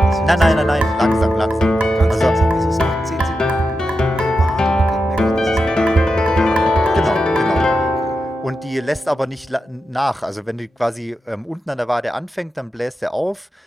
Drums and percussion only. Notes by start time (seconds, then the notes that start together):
0.02 calabash thump
0.12 calabash click
0.42 calabash thump, calabash click
0.52 calabash click
0.81 calabash thump, calabash click
1.12 calabash click
1.21 calabash thump
1.31 calabash click
1.51 calabash click
1.61 calabash thump
1.81 calabash click
2.01 calabash thump, calabash click
2.10 calabash click
2.41 calabash thump
2.51 calabash click
2.81 calabash thump, calabash click
2.91 calabash click
3.20 calabash thump, calabash click
3.50 calabash click
3.59 calabash thump
3.70 calabash click
3.89 calabash click
3.99 calabash thump
4.19 calabash click
4.39 calabash thump, calabash click
4.49 calabash click
4.79 calabash thump
4.89 calabash click
5.18 calabash thump, calabash click
5.27 calabash click
5.57 calabash thump, calabash click
5.87 calabash click
5.96 calabash thump
6.26 calabash click
6.36 calabash thump
6.56 calabash click
6.76 calabash thump
6.86 calabash click
6.96 calabash thump
7.16 calabash click
7.36 calabash click
7.56 calabash thump